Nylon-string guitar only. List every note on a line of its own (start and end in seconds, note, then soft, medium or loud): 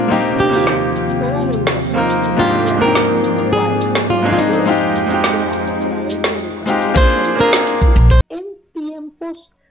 0.11 0.40 D#4 medium
0.40 1.50 G4 medium
2.39 2.81 F4 medium
2.82 3.49 A#4 loud
3.53 4.10 G#4 medium
4.10 4.31 F4 medium
4.32 4.39 F4 medium
4.38 6.63 D#4 medium
6.97 7.36 C5 loud
7.40 8.11 A#4 loud
8.11 8.21 C5 loud